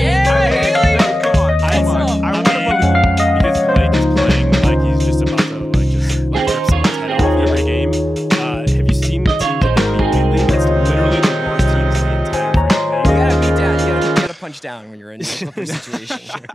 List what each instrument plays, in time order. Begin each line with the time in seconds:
Already playing: fingered electric bass C2, tine electric piano D#3 F3 C4 A#4 C5
0.25 tine electric piano C#5, closed hi-hat
0.50 tine electric piano D#5, snare
0.62 muted fingered electric bass stroke, snare, closed hi-hat
0.75 tine electric piano F5
0.84 fingered electric bass D#2, kick
0.99 tine electric piano D#5, snare, clap, closed hi-hat
1.24 tine electric piano C#5
1.34 fingered electric bass D#2, kick, closed hi-hat
1.49 tine electric piano D#5
1.59 closed hi-hat
1.72 tine electric piano F3 G#3 C#4, closed hi-hat
2.07 closed hi-hat
2.33 snare
2.45 tine electric piano F5, snare, clap, closed hi-hat
2.68 tine electric piano F#5, muted fingered electric bass stroke
2.82 fingered electric bass F2, tine electric piano F3 G#3 C#4, closed hi-hat
2.95 tine electric piano F5
3.04 kick
3.17 tine electric piano D#5, closed hi-hat
3.40 tine electric piano C#5, kick
3.55 muted fingered electric bass stroke, closed hi-hat
3.69 tine electric piano C5
3.76 fingered electric bass D#2, kick
3.92 fingered electric bass C#2, tine electric piano F3 A#3 D#4, snare
4.16 tine electric piano C#5, snare
4.28 fingered electric bass C2, snare
4.52 snare
4.63 fingered electric bass C#2, tine electric piano D#3 C#4 D#4 F4, kick, closed hi-hat
4.68 tine electric piano C5
5.00 closed hi-hat
5.26 snare
5.38 snare, clap, closed hi-hat
5.61 muted fingered electric bass stroke
5.74 fingered electric bass C2, kick, open hi-hat
6.09 closed hi-hat
6.35 clean electric guitar C4 G#4, snare
6.47 clean electric guitar D#4 C5, muted fingered electric bass stroke, snare, closed hi-hat
6.69 fingered electric bass D#2, clean electric guitar F4 C#5, kick
6.84 clean electric guitar C#4 A#4, snare, clap, closed hi-hat
7.08 clean electric guitar C4 G#4
7.18 fingered electric bass D#2, tine electric piano D#3 D#4 F4 G#4, kick, closed hi-hat
7.23 tine electric piano C#5
7.45 snare
7.56 closed hi-hat
7.93 closed hi-hat
8.16 closed hi-hat
8.30 snare, clap, closed hi-hat
8.53 muted fingered electric bass stroke
8.67 fingered electric bass C2, closed hi-hat
8.89 kick
9.02 closed hi-hat
9.26 clean electric guitar D#5, kick, snare
9.40 clean electric guitar F4 C#5, muted fingered electric bass stroke, snare, closed hi-hat
9.61 fingered electric bass A#1, clean electric guitar D#4 C5, kick
9.76 fingered electric bass G#1, tine electric piano G#3 D#4 F#4 A#4 C5, clean electric guitar A#4, snare, clap, closed hi-hat
9.99 clean electric guitar C4 G#4, kick
10.12 fingered electric bass C2, closed hi-hat
10.37 snare, closed hi-hat
10.48 fingered electric bass C#2, saxophone section C3 G#3 D#4, tine electric piano D#3 F4 C5 C#5, kick, closed hi-hat
10.53 tine electric piano D#5
10.85 closed hi-hat
11.11 snare
11.23 snare, clap, closed hi-hat
11.46 muted fingered electric bass stroke
11.59 fingered electric bass C2, kick, closed hi-hat
11.95 closed hi-hat
12.32 tine electric piano C5 G#5, muted fingered electric bass stroke, closed hi-hat
12.54 fingered electric bass D#2, tine electric piano C#5 A#5, kick
12.70 tine electric piano D#5 C6, snare, clap, closed hi-hat
12.92 tine electric piano C5 G#5
13.03 fingered electric bass D#2, saxophone section C#3 A#3 F4, tine electric piano D#3 C#4 F4, kick, closed hi-hat
13.08 tine electric piano G#4 D#5
13.30 snare, closed hi-hat
13.42 closed hi-hat
13.79 closed hi-hat
14.01 snare, closed hi-hat
14.16 snare, clap, closed hi-hat